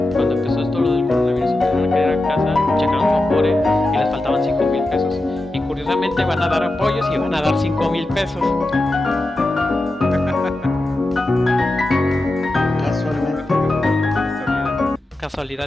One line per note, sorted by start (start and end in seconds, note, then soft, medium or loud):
0.15 0.40 G#2 medium
0.15 0.41 B3 medium
0.15 0.63 F#4 medium
0.15 0.63 A#4 medium
0.15 0.58 C#5 medium
0.47 0.72 A#2 medium
0.47 0.72 C#4 medium
0.77 1.03 C#3 medium
0.77 1.04 F4 medium
1.08 1.36 B2 medium
1.08 1.28 D#4 medium
1.08 1.39 F#4 medium
1.08 1.39 B4 medium
1.08 1.36 D#5 medium
1.41 1.58 F#3 soft
1.41 1.59 B3 soft
1.41 1.58 F5 medium
1.60 1.91 A#4 medium
1.60 1.91 C#5 medium
1.60 1.88 F#5 medium
1.71 1.99 F#2 medium
1.71 1.91 A#3 soft
1.91 2.22 A#4 medium
1.91 2.22 C#5 medium
1.91 2.19 F#5 medium
2.04 2.21 F#3 medium
2.04 2.22 A#3 soft
2.04 2.22 C#4 medium
2.24 2.55 D#5 medium
2.24 2.54 G5 medium
2.24 2.51 A#5 medium
2.36 2.62 D#2 medium
2.36 2.63 G3 medium
2.56 2.66 B5 loud
2.67 2.93 G2 medium
2.67 2.95 A#3 medium
2.67 2.87 D#5 medium
2.67 2.87 G5 medium
2.67 2.85 A#5 medium
2.88 2.98 B5 medium
3.00 3.25 F2 medium
3.00 3.27 G#3 medium
3.00 3.30 D#5 medium
3.00 3.30 G5 medium
3.00 3.27 A#5 loud
3.30 3.56 G2 medium
3.30 3.57 A#3 medium
3.30 3.50 G4 medium
3.30 3.50 A#4 medium
3.30 3.48 C#5 medium
3.51 3.61 D#5 medium
3.64 3.91 G#2 medium
3.64 3.83 C4 soft
3.64 3.83 D#5 medium
3.64 3.83 F#5 medium
3.64 3.81 A#5 loud
3.84 3.94 G#5 medium
3.95 4.13 G#3 soft
3.95 4.13 C4 soft
3.95 4.13 D#4 soft
3.95 4.25 C5 medium
3.95 4.25 D#5 medium
3.95 4.22 F#5 medium
4.27 4.54 C#3 medium
4.27 4.46 F4 soft
4.27 4.46 B4 medium
4.27 4.46 C#5 medium
4.27 4.44 F5 medium
4.46 4.57 D#5 medium
4.59 4.77 G#3 soft
4.59 4.77 B3 soft
4.59 4.77 C#4 soft
4.59 4.78 F4 medium
4.59 4.78 G#4 medium
4.59 4.76 C#5 medium
4.78 4.89 F5 medium
4.91 5.18 F#2 medium
4.91 5.10 A#3 soft
4.91 5.83 A#4 soft
4.91 5.83 C#5 soft
4.91 5.72 F#5 medium
5.22 5.40 F#3 soft
5.22 5.40 A#3 soft
5.22 5.40 C#4 soft
5.54 5.81 C#2 soft
5.86 6.04 F#3 soft
5.86 6.04 A#3 soft
5.86 6.05 C#4 soft
5.86 6.05 A#4 medium
5.86 6.03 A#5 medium
6.05 6.17 B4 soft
6.05 6.16 B5 soft
6.17 6.45 F#1 medium
6.17 6.45 F#2 medium
6.17 6.37 F#5 medium
6.17 6.34 F#6 medium
6.37 6.49 F5 medium
6.37 6.48 F6 medium
6.50 6.68 F#3 soft
6.50 6.68 A#3 soft
6.50 6.69 C#4 soft
6.50 6.80 D#5 soft
6.50 6.77 D#6 medium
6.81 7.08 C#2 medium
6.81 7.09 C#3 medium
6.81 7.00 C#5 medium
6.81 6.98 C#6 medium
7.01 7.43 D#5 medium
7.01 7.39 D#6 medium
7.14 7.31 F#3 soft
7.14 7.32 A#3 soft
7.14 7.32 C#4 soft
7.44 7.72 G#1 soft
7.44 7.72 G#2 medium
7.44 7.75 C#5 medium
7.44 7.75 G#5 medium
7.44 7.72 C#6 medium
7.78 7.96 F3 soft
7.78 7.96 G#3 soft
7.78 7.96 C#4 soft
7.78 8.27 B4 medium
7.78 8.26 G#5 soft
7.78 8.21 B5 medium
8.08 8.36 C#2 medium
8.08 8.36 C#3 medium
8.41 8.59 F3 soft
8.41 8.59 G#3 soft
8.41 8.59 C#4 medium
8.41 8.60 B4 medium
8.41 8.58 B5 medium
8.60 8.72 C#5 medium
8.60 8.71 C#6 medium
8.72 9.00 C#2 medium
8.72 9.00 C#3 medium
8.72 8.92 G#5 medium
8.72 8.90 G#6 medium
8.92 9.04 F#5 medium
8.92 9.03 F#6 medium
9.04 9.23 G#3 soft
9.04 9.23 B3 soft
9.04 9.23 D4 soft
9.04 9.35 F5 medium
9.04 9.35 D6 medium
9.04 9.32 F6 medium
9.37 9.64 G#1 medium
9.37 9.64 G#2 medium
9.37 9.56 D5 medium
9.37 9.54 D6 medium
9.56 9.98 F5 medium
9.56 9.98 D6 medium
9.56 9.94 F6 medium
9.69 9.86 G#3 soft
9.69 9.87 B3 medium
9.69 9.87 D4 medium
10.01 10.28 F#1 medium
10.01 10.28 F#2 medium
10.01 10.31 D#5 medium
10.01 10.28 D#6 medium
10.32 10.50 F#3 soft
10.32 10.50 A#3 soft
10.32 10.50 C#4 soft
10.32 10.81 C#5 soft
10.32 10.81 A#5 medium
10.32 10.76 C#6 medium
10.64 10.91 C#2 medium
10.64 10.91 C#3 medium
10.96 11.14 F#3 soft
10.96 11.14 A#3 soft
10.96 11.14 C#4 medium
11.16 11.46 F#5 medium
11.16 11.46 D#6 medium
11.16 11.43 F#6 medium
11.27 11.55 B1 medium
11.27 11.55 B2 medium
11.46 11.59 G#5 medium
11.46 11.57 G#6 loud
11.58 11.76 F#3 soft
11.58 11.77 B3 soft
11.58 11.77 D#4 soft
11.58 11.78 A#5 medium
11.58 11.76 A#6 medium
11.79 11.91 B5 medium
11.79 11.89 B6 medium
11.90 12.18 F#1 medium
11.90 12.18 F#2 medium
11.90 12.39 C#6 medium
11.90 12.40 A#6 medium
11.90 12.35 C#7 medium
12.23 12.41 F#3 medium
12.23 12.41 A#3 soft
12.23 12.41 C#4 soft
12.43 12.55 A#5 medium
12.43 12.54 A#6 medium
12.54 12.80 D#1 medium
12.54 12.80 D#2 medium
12.54 13.47 G5 medium
12.54 13.47 D#6 medium
12.54 13.36 G6 medium
12.86 13.12 A#1 medium
13.18 13.36 A#3 soft
13.18 13.36 C#4 soft
13.18 13.36 D#4 soft
13.50 13.76 D#1 medium
13.50 13.76 D#2 medium
13.50 13.69 C#5 medium
13.50 13.67 C#6 medium
13.70 13.82 D#5 medium
13.70 13.80 D#6 medium
13.83 14.10 G#1 medium
13.83 14.10 G#2 medium
13.83 14.02 A#5 medium
13.83 14.00 A#6 loud
14.03 14.15 G#5 medium
14.03 14.13 G#6 medium
14.15 14.33 G#3 soft
14.15 14.33 C4 soft
14.15 14.33 D#4 soft
14.15 14.45 F#5 medium
14.15 14.45 D#6 medium
14.15 14.42 F#6 medium
14.47 14.74 C#2 medium
14.47 14.74 C#3 medium
14.47 14.66 F5 medium
14.47 14.64 F6 medium
14.65 14.78 D#5 medium
14.65 14.76 D#6 medium
14.78 14.96 G#3 soft
14.78 14.96 B3 soft
14.78 14.96 C#4 soft
14.78 14.96 C#5 medium
14.78 14.95 C#6 medium